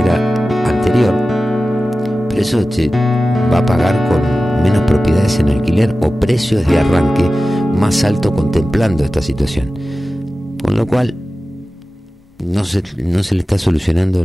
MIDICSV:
0, 0, Header, 1, 2, 480
1, 0, Start_track
1, 0, Key_signature, 3, "minor"
1, 0, Tempo, 806452
1, 1742, Time_signature, 4, 2, 24, 8
1, 1742, Tempo, 881057
1, 2702, Tempo, 961538
1, 3182, Tempo, 1025641
1, 3662, Tempo, 1054482
1, 7021, End_track
2, 0, Start_track
2, 0, Title_t, "Steel-string acoustic guitar"
2, 0, Program_c, 0, 25
2, 0, Note_on_c, 0, 47, 69
2, 0, Note_on_c, 0, 62, 64
2, 0, Note_on_c, 0, 66, 57
2, 60, Note_on_c, 0, 57, 46
2, 293, Note_off_c, 0, 57, 0
2, 296, Note_off_c, 0, 62, 0
2, 296, Note_on_c, 0, 57, 46
2, 298, Note_on_c, 0, 62, 49
2, 300, Note_off_c, 0, 66, 0
2, 302, Note_on_c, 0, 66, 50
2, 525, Note_off_c, 0, 62, 0
2, 532, Note_on_c, 0, 62, 41
2, 767, Note_off_c, 0, 57, 0
2, 769, Note_on_c, 0, 57, 45
2, 1736, Note_off_c, 0, 47, 0
2, 1743, Note_on_c, 0, 47, 65
2, 1745, Note_off_c, 0, 66, 0
2, 1747, Note_on_c, 0, 66, 52
2, 1971, Note_off_c, 0, 57, 0
2, 1973, Note_on_c, 0, 57, 48
2, 2206, Note_off_c, 0, 62, 0
2, 2208, Note_off_c, 0, 57, 0
2, 2210, Note_on_c, 0, 57, 46
2, 2213, Note_on_c, 0, 62, 43
2, 2214, Note_off_c, 0, 66, 0
2, 2216, Note_on_c, 0, 66, 50
2, 2447, Note_off_c, 0, 62, 0
2, 2454, Note_on_c, 0, 62, 44
2, 2700, Note_off_c, 0, 57, 0
2, 2702, Note_on_c, 0, 57, 42
2, 3648, Note_on_c, 0, 42, 50
2, 3656, Note_off_c, 0, 47, 0
2, 3658, Note_on_c, 0, 49, 50
2, 3664, Note_on_c, 0, 54, 53
2, 3669, Note_off_c, 0, 57, 0
2, 3671, Note_on_c, 0, 57, 58
2, 3674, Note_off_c, 0, 62, 0
2, 3676, Note_on_c, 0, 61, 55
2, 3680, Note_off_c, 0, 66, 0
2, 3682, Note_on_c, 0, 68, 60
2, 5902, Note_off_c, 0, 42, 0
2, 5911, Note_off_c, 0, 49, 0
2, 5917, Note_off_c, 0, 54, 0
2, 5924, Note_off_c, 0, 57, 0
2, 5929, Note_off_c, 0, 61, 0
2, 5935, Note_off_c, 0, 68, 0
2, 7021, End_track
0, 0, End_of_file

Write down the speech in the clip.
era anterior, pero eso se va a pagar con menos propiedades en alquiler o precios de arranque más alto contemplando esta situación. Con lo cual, no se, no se le está solucionando